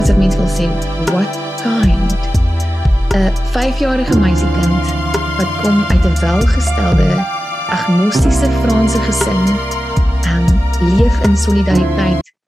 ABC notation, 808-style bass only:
X:1
M:4/4
L:1/16
Q:1/4=59
K:Cmix
V:1 name="808-style bass" clef=bass
E,,,3 G,,, z3 E,,,2 E,,2 E,,, E,,,4 | D,,4- D,, F,,2 D,,2 D,,2 D, z4 | C,,6- C,, C,,2 C,,2 C,, D,,4 |]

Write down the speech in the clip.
asof mense wil sê what kind 'n 5-jarige meisiekind wat kom uit 'n welgestelde agnostiese Franse gesin, ehm um, leef in solidariteit